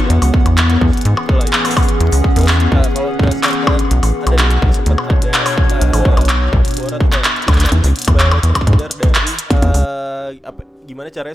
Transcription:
Already playing: B3 C#5 F#5
0.10 E2 E3, closed hi-hat
0.22 C#2, open hi-hat, percussion blips
0.30 C#4 G#4, kick
0.46 E2, closed hi-hat, percussion blips
0.58 clap, closed hi-hat
0.70 closed hi-hat
0.81 E2, kick
0.93 closed hi-hat
0.97 closed hi-hat
1.01 G#2, closed hi-hat
1.05 closed hi-hat
1.17 percussion blips
1.29 kick
1.41 closed hi-hat
1.47 closed hi-hat
1.53 clap
1.65 open hi-hat, percussion blips
1.71 open hi-hat
1.77 kick, open hi-hat, percussion blips
1.83 open hi-hat
1.89 closed hi-hat
2.00 E2, closed hi-hat
2.12 C#2, open hi-hat
2.24 kick
2.36 E2, closed hi-hat
2.39 closed hi-hat
2.41 closed hi-hat
2.43 closed hi-hat
2.46 clap, closed hi-hat
2.48 closed hi-hat
2.60 closed hi-hat
2.72 E2, kick
2.84 closed hi-hat
2.96 closed hi-hat
3.19 kick
3.23 kick
3.27 kick
3.31 closed hi-hat
3.43 clap, closed hi-hat
3.46 closed hi-hat
3.51 closed hi-hat
3.53 closed hi-hat
3.67 kick, percussion blips
3.79 closed hi-hat
3.91 B1 B2, closed hi-hat
3.99 A1 D4
4.03 open hi-hat, percussion blips
4.15 C#5
4.27 B1, closed hi-hat, percussion blips
4.39 clap, closed hi-hat
4.51 closed hi-hat
4.62 B1, kick
4.74 closed hi-hat
4.86 D2, closed hi-hat
4.98 percussion blips
5.10 kick
5.22 closed hi-hat
5.34 clap, closed hi-hat
5.46 open hi-hat, percussion blips
5.58 kick
5.70 closed hi-hat
5.81 B1, closed hi-hat
5.93 A1, open hi-hat, percussion blips
6.05 kick
6.17 B1, closed hi-hat, percussion blips
6.21 closed hi-hat
6.25 clap, closed hi-hat
6.29 closed hi-hat
6.53 B1, kick
6.65 closed hi-hat
6.68 closed hi-hat
6.71 closed hi-hat
6.74 closed hi-hat
6.77 closed hi-hat
6.80 closed hi-hat
6.83 closed hi-hat
6.86 closed hi-hat
6.89 closed hi-hat
7.00 kick
7.12 clap, closed hi-hat
7.24 clap, closed hi-hat
7.36 closed hi-hat
7.42 closed hi-hat
7.48 D2, kick, clap, closed hi-hat, percussion blips
7.52 clap, closed hi-hat
7.56 clap
7.60 clap, closed hi-hat
7.64 clap, closed hi-hat
7.68 clap, closed hi-hat, percussion blips
7.72 E2
7.84 C#2, open hi-hat
7.96 closed hi-hat
7.99 closed hi-hat
8.02 closed hi-hat
8.05 E2, kick, closed hi-hat, percussion blips
8.20 clap, closed hi-hat
8.32 closed hi-hat, percussion blips
8.43 E2, closed hi-hat
8.55 kick, closed hi-hat, percussion blips
8.61 kick
8.67 G#2, kick, closed hi-hat
8.73 kick
8.79 closed hi-hat
8.91 closed hi-hat
9.03 kick, closed hi-hat
9.15 clap, closed hi-hat
9.27 open hi-hat
9.39 closed hi-hat
9.50 kick, closed hi-hat, percussion blips
9.62 E2, closed hi-hat, percussion blips
9.74 C#2, open hi-hat

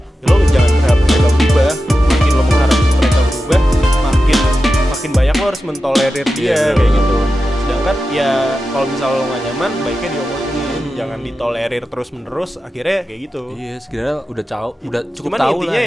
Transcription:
0.26 D2 F3 C4 D4 F4 A4 D5, kick, closed hi-hat
0.30 A4
0.48 kick, closed hi-hat
0.59 D2 C4 D4 F4 A4 F5
0.68 closed hi-hat
0.87 D2 F3 C4 D4 F4 G4 A4 D5, kick, closed hi-hat
1.09 A4, snare, closed hi-hat
1.19 D2 C4 D4 F4 A4 D5
1.29 closed hi-hat
1.40 A4, snare
1.49 D2 C4 D4 F4 A4 D5, closed hi-hat
1.70 open hi-hat
1.88 C2 F3 C4 D4 D#4 F4 A#4 D5, kick, closed hi-hat
2.10 snare, closed hi-hat
2.21 C2 C4 D#4 F4 A#4 D5 D#5
2.30 closed hi-hat
2.49 C2 F3 C4 D4 D#4 F4 A4 A#4 D5, closed hi-hat
2.71 D5, snare, closed hi-hat
2.82 C2 C4 D#4 F4 A#4 D5
2.91 closed hi-hat
3.02 D#5, snare
3.12 C2 C4 D#4 F4 A#4 D5, closed hi-hat
3.32 open hi-hat
3.50 F1 F3 C4 D#4 F4 A4 C5 D#5, kick, closed hi-hat
3.54 A4
3.72 kick, closed hi-hat
3.83 F1 C4 D#4 F4 A4 C5 F5
3.93 closed hi-hat
4.11 F1 F3 C4 D#4 G4 C5 D#5, kick, closed hi-hat
4.33 C5, snare, closed hi-hat
4.44 F1 C4 D#4 F4 A4 D#5
4.53 closed hi-hat
4.64 D5, snare
4.74 F1 C4 D#4 F4 A4 D#5, closed hi-hat
4.94 open hi-hat
5.14 kick, closed hi-hat
5.35 snare, closed hi-hat
5.55 closed hi-hat
5.75 closed hi-hat
5.95 snare, closed hi-hat
6.16 closed hi-hat
6.26 snare
6.36 closed hi-hat
6.56 open hi-hat
6.73 G1 F3 A#3 D4 F4 G4 D5, kick
6.79 G4

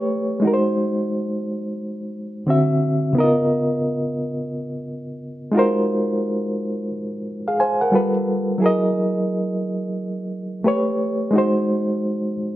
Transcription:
Already playing: A3 G4 B4 C#5
0.40 G#3 D#4
0.45 F#4 A#4
0.54 C5
2.47 D3 C4 F#4 E5
3.13 C#3 B3 D#4
3.19 A#4 D#5
3.23 F4
5.52 G#3 D#4 F4
5.56 F#4 A#4 C5
7.48 G#4 F5
7.60 C5 G#5
7.81 A#4 F#5
7.92 G3 F4 A4 B4
8.58 F#3 E4 G#4
8.64 A#4 D#5
10.64 A3 G4 B4 C#5
11.31 G#3 D#4
11.36 F#4 C5

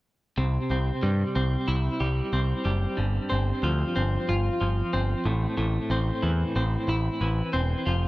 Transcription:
0.38 C2 C3
0.70 C2 C4
1.03 G2 G3
1.35 C2 C4
1.68 C2 E4
2.00 C2 G3
2.33 C2 C4
2.65 F#1 G3
2.97 G1 G2
3.30 G1 C4
3.63 D2 F3
3.96 G1 C4
4.29 G1 F4
4.61 G1 F3
4.93 G1 C4
5.26 A1 A2
5.57 A1 A2
5.90 A1 C4
6.23 E2 E3
6.56 A1 C4
6.88 A1 E4
7.21 A1 E3
7.53 E1 C4
7.86 F1 F3

